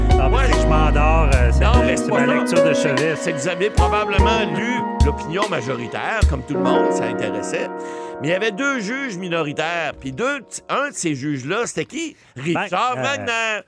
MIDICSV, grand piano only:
0, 0, Header, 1, 2, 480
1, 0, Start_track
1, 0, Key_signature, -6, "minor"
1, 0, Tempo, 816327
1, 1021, Time_signature, 6, 3, 24, 8
1, 7349, End_track
2, 0, Start_track
2, 0, Title_t, "Grand piano"
2, 0, Program_c, 0, 0
2, 0, Control_c, 0, 64, 127
2, 0, Note_on_c, 0, 58, 46
2, 0, Note_on_c, 0, 60, 45
2, 0, Note_on_c, 0, 65, 63
2, 0, Note_on_c, 0, 66, 55
2, 0, Note_on_c, 0, 77, 63
2, 0, Note_on_c, 0, 78, 70
2, 57, Note_off_c, 0, 78, 0
2, 57, Note_on_c, 0, 78, 71
2, 70, Note_off_c, 0, 66, 0
2, 70, Note_on_c, 0, 66, 61
2, 111, Note_off_c, 0, 78, 0
2, 123, Note_off_c, 0, 66, 0
2, 280, Note_off_c, 0, 58, 0
2, 283, Note_off_c, 0, 60, 0
2, 302, Note_on_c, 0, 75, 68
2, 309, Note_on_c, 0, 58, 36
2, 312, Note_on_c, 0, 60, 33
2, 312, Note_on_c, 0, 66, 42
2, 316, Note_on_c, 0, 63, 53
2, 521, Note_off_c, 0, 58, 0
2, 523, Note_off_c, 0, 60, 0
2, 523, Note_off_c, 0, 66, 0
2, 818, Note_off_c, 0, 75, 0
2, 825, Note_off_c, 0, 63, 0
2, 1024, Note_on_c, 0, 75, 73
2, 1028, Note_on_c, 0, 58, 48
2, 1028, Note_on_c, 0, 59, 42
2, 1030, Control_c, 0, 64, 0
2, 1031, Note_on_c, 0, 63, 64
2, 1033, Note_off_c, 0, 65, 0
2, 1034, Note_on_c, 0, 66, 48
2, 1035, Note_off_c, 0, 77, 0
2, 1138, Control_c, 0, 64, 127
2, 1252, Note_off_c, 0, 63, 0
2, 1264, Note_on_c, 0, 71, 71
2, 1267, Note_off_c, 0, 59, 0
2, 1270, Note_off_c, 0, 75, 0
2, 1275, Note_on_c, 0, 59, 53
2, 1344, Note_off_c, 0, 58, 0
2, 1347, Note_off_c, 0, 66, 0
2, 1492, Note_off_c, 0, 59, 0
2, 1504, Note_on_c, 0, 73, 87
2, 1510, Note_off_c, 0, 71, 0
2, 1514, Note_on_c, 0, 61, 55
2, 2204, Note_off_c, 0, 61, 0
2, 2230, Note_on_c, 0, 80, 77
2, 2237, Note_on_c, 0, 68, 65
2, 2244, Note_off_c, 0, 73, 0
2, 2449, Note_off_c, 0, 80, 0
2, 2453, Note_off_c, 0, 68, 0
2, 2468, Note_on_c, 0, 56, 42
2, 2469, Control_c, 0, 64, 0
2, 2470, Note_on_c, 0, 82, 76
2, 2471, Note_on_c, 0, 58, 42
2, 2476, Note_on_c, 0, 65, 48
2, 2477, Note_on_c, 0, 70, 59
2, 2582, Control_c, 0, 64, 127
2, 2784, Note_off_c, 0, 56, 0
2, 2786, Note_off_c, 0, 58, 0
2, 2788, Note_off_c, 0, 65, 0
2, 3642, Note_off_c, 0, 82, 0
2, 3646, Note_off_c, 0, 70, 0
2, 3848, Note_on_c, 0, 54, 53
2, 3875, Note_on_c, 0, 61, 53
2, 3909, Note_on_c, 0, 63, 58
2, 3910, Control_c, 0, 64, 0
2, 3937, Note_on_c, 0, 65, 52
2, 3967, Note_on_c, 0, 70, 67
2, 4007, Control_c, 0, 64, 127
2, 5858, Note_off_c, 0, 54, 0
2, 5885, Note_off_c, 0, 61, 0
2, 5919, Note_off_c, 0, 63, 0
2, 5947, Note_off_c, 0, 65, 0
2, 5977, Note_off_c, 0, 70, 0
2, 6820, Control_c, 0, 64, 0
2, 7349, End_track
0, 0, End_of_file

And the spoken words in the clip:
Non, mais c'est je- que je m'endors. euh, c'est ma ça. lecture de chevet. C'est que vous avez probablement lu l'opinion majoritaire, comme tout le monde, ça intéressait. Mais il y avait deux juges minoritaires. Puis deux, un de ces juges-là, c'était qui? Richard Ben, euh, Wagner.